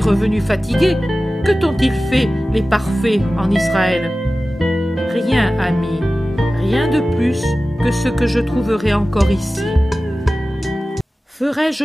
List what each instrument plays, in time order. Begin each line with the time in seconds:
Already playing: clean electric guitar G4
0.00 fingered electric bass B1, steel-string acoustic guitar E3 G3 C4 E4
0.36 fingered electric bass G1
0.71 fingered electric bass A1, steel-string acoustic guitar A2 E3 G3, clean electric guitar C5
0.75 steel-string acoustic guitar C4 E4
1.02 clean electric guitar B4
1.09 clean electric guitar A4
1.42 fingered electric bass E2, clean electric guitar G4
1.77 fingered electric bass C2, clean electric guitar G4
2.13 fingered electric bass D2, steel-string acoustic guitar E3 G3 C4 E4
2.48 fingered electric bass C2
2.83 steel-string acoustic guitar E3 G3 C4 E4
3.19 fingered electric bass A1, steel-string acoustic guitar A3 C4 E4
3.23 steel-string acoustic guitar A2 F3
3.56 clean electric guitar E5
3.92 clean electric guitar C5
4.25 fingered electric bass C2
4.59 fingered electric bass F2, steel-string acoustic guitar A3 C4 E4, clean electric guitar B4
4.96 steel-string acoustic guitar F3 A3 C4 E4, clean electric guitar C5
5.32 fingered electric bass A1, clean electric guitar A4
5.67 fingered electric bass F1, steel-string acoustic guitar F3 A3 C4
5.71 steel-string acoustic guitar E4
6.02 fingered electric bass G1, clean electric guitar G4
6.37 fingered electric bass A#1, steel-string acoustic guitar A#2 F3, clean electric guitar A#4
6.42 steel-string acoustic guitar D4 F4
6.73 clean electric guitar A4
7.08 fingered electric bass F2
7.43 fingered electric bass D2, clean electric guitar A#4
7.78 fingered electric bass A#1, steel-string acoustic guitar F3 D4 F4, clean electric guitar A#4
8.15 fingered electric bass C2
8.49 steel-string acoustic guitar F3 D4 F4
8.85 fingered electric bass G1
9.20 fingered electric bass A1, steel-string acoustic guitar A2 E3 G3, clean electric guitar C5, kick, closed hi-hat
9.24 steel-string acoustic guitar C4 E4
9.55 clean electric guitar A4, closed hi-hat
9.76 kick
9.92 fingered electric bass E2, cross-stick, closed hi-hat
10.11 clean electric guitar G4
10.26 fingered electric bass C2, clean electric guitar G4, kick, cross-stick, closed hi-hat
10.62 steel-string acoustic guitar E3 G3 C4 E4, clean electric guitar G4, closed hi-hat
10.97 fingered electric bass A1, closed hi-hat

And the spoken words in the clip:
revenu fatigué. Que t'ont-ils fait, les parfaits, en Israël? Rien, ami, rien de plus que ce que je trouverai encore ici. Ferai-je